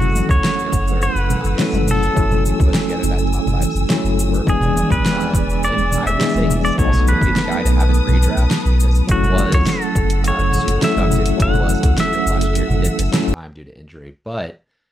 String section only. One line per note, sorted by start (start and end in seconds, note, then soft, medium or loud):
0.00 4.44 A4 medium
0.00 2.15 F#5 medium
0.00 6.74 E6 medium
2.16 4.45 G#5 medium
4.47 6.76 D5 medium
4.47 6.76 G#5 medium
6.78 9.07 B4 medium
6.78 9.07 A5 medium
6.78 9.07 D#6 medium
9.09 13.34 A4 medium
9.09 13.34 F#5 medium
9.09 13.34 E6 medium